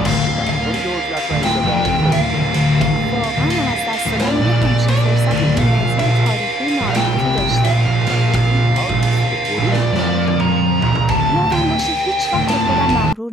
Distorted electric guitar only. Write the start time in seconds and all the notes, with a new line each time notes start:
0.05 D2
0.27 D2
0.48 D2
1.31 D2
1.64 F2
1.98 D#2
2.13 D2
2.34 D2
2.55 D2
2.81 D2
3.37 D2
4.06 D2
4.41 A#2
5.30 D2
5.44 D2
5.57 A#2
5.79 A#2
6.00 A#2
6.82 A#2
7.16 C3
7.51 A#2
7.65 A#2
7.87 A#2
8.08 A#2
8.33 A#2
8.90 A#2
9.59 A#2
9.93 F3
10.82 A#2
10.95 A#2
11.10 D2
11.30 D2
11.51 D2
12.34 D2
12.67 F2
13.03 D#2